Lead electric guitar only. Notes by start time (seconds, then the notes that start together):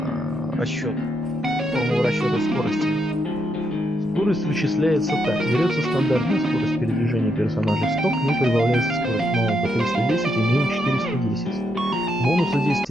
1.45 F#5
1.60 C#5
1.75 A#4
1.91 G#4
2.05 A#4
2.21 F#4
2.36 D#4
2.51 A#3
2.67 D#4
2.82 D#4
5.10 F#5
5.24 D#5
5.40 A#4
5.55 F#4
5.70 A#4
5.84 F#4
5.99 D#4
6.15 A#3
6.30 D#4
6.45 D#4
7.68 A#5
7.83 F5
7.99 G5
8.13 A#5
8.29 G5
8.44 D#5
8.59 F5
8.74 G5
8.90 F5
9.05 C5
9.19 F5
9.34 G5
9.49 F5
9.65 A#4
9.79 C5
9.95 F5
10.09 C5
10.25 D5
11.77 C#6
11.92 A#5
12.08 A5
12.25 G#5
12.39 A#5
12.53 A5
12.70 G#5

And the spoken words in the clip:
э, расчет формулу расчета скорости. Скорость вычисляется так. Берется стандартная скорость передвижения персонажа 100, к ней прибавляется скорость маунта 310, имеем 410. Бонусы 10